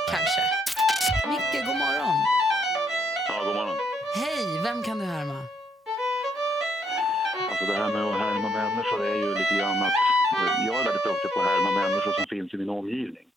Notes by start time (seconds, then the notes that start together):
Already playing: D5
0.16 E5
0.27 F#5
0.52 G5
0.77 A5
0.89 G5
1.00 F#5
1.14 E5
1.26 D4
1.39 E5
1.64 F#5
1.76 G5
2.02 A5
2.25 B5
2.40 A5
2.50 G5
2.63 F#5
2.75 D5
2.89 E5
3.16 F#5
3.26 E5
3.40 D5
3.66 C#5
3.79 B4
3.93 C#5
4.05 D5
4.30 D5
4.82 C#5
5.87 A4
5.99 B4
6.23 C#5
6.37 D5
6.61 E5
6.85 F#5
6.98 A5
7.25 G5
7.36 F#4
7.50 E5
7.76 D5
7.88 C#5
8.12 B4
8.37 A4
8.85 B4
8.98 C#5
9.22 D5
9.36 E5
9.59 F#5
9.84 G5
9.97 B5
10.24 A5
10.35 G4
10.47 F#5
10.73 E5
10.86 D5
11.09 C#5
11.33 B4
11.82 C#5
11.93 D5
12.17 E5